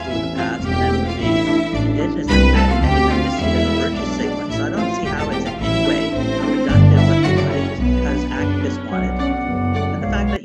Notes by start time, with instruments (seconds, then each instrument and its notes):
Already playing: violin section F5
0.09 double bass section A1, tuba A1, french horn section A3 C4, cello section E4, violin section E5
0.37 viola section A3 C4, cello section F4, violin section F5
0.64 double bass section E1, tuba E1, cello section G4, violin section G5
0.92 viola section A3 C4
1.06 cello section F4, violin section F5
1.19 double bass section A1, tuba A1, french horn section D4, cello section E4, violin section E5
1.47 viola section A3 D4
1.73 double bass section A1, tuba A1, cello section D4, violin section D5
2.01 viola section A3 D4
2.28 double bass section C2, tuba C2, french horn section A3 C4, cello section B4, violin section B5
2.55 viola section A3 C4, cello section A4, violin section A5
2.68 cello section F4, violin section F5
2.83 double bass section D2, tuba D2, cello section G4, violin section G5
3.10 viola section A3 C4, cello section F4, violin section F5
3.37 tuba E1, double bass section E2, french horn section G#3 B3, cello section E4, violin section E5
3.67 viola section G#3 B3
3.93 double bass section B1, tuba B1, cello section D4, violin section D5
4.22 viola section G#3 B3
4.49 double bass section A1, tuba A1, cello section E4, violin section E5
4.76 viola section A3 C4, french horn section A3 C4, cello section F4, violin section F5
5.04 double bass section E1, tuba E1, cello section G4, violin section G5
5.18 cello section A4, violin section A5
5.31 viola section A3 C4, french horn section A3 C4, cello section G4, violin section G5
5.45 cello section F4, violin section F5
5.59 double bass section A1, tuba A1, cello section E4, violin section E5
5.86 viola section A3 D4, french horn section A3 D4
6.13 double bass section A1, tuba A1, cello section C4, violin section C5
6.41 viola section A3 D4, french horn section A3 D4
6.67 double bass section G1, tuba G1, cello section D4, violin section D5
6.95 viola section B3 D4, french horn section B3 D4, cello section E4, violin section E5
7.23 double bass section F#1, tuba F#1, cello section F#4, violin section F#5
7.36 cello section D4, violin section D5
7.50 viola section A#3 E4, french horn section A#3 E4, cello section C#4, violin section C#5
7.78 double bass section B1, tuba B1, cello section B3, violin section B4
8.08 viola section B3 D4, french horn section B3 D4
8.35 tuba F#1, double bass section F#1, viola section D4
8.63 french horn section B3 D4, viola section C#4
8.90 tuba B1, double bass section B1, cello section B2, french horn section F#3, clarinet D5, flute F#5
9.19 french horn section C#4, viola section D5, violin section F#5
9.46 tuba F#1, double bass section F#1, cello section F#2, french horn section B3
9.74 french horn section A3, viola section D5, violin section F#5
10.01 tuba B1, double bass section B1, cello section B2, french horn section G#3, clarinet C#5, flute F5
10.28 violin section C#5 F5, viola section C#5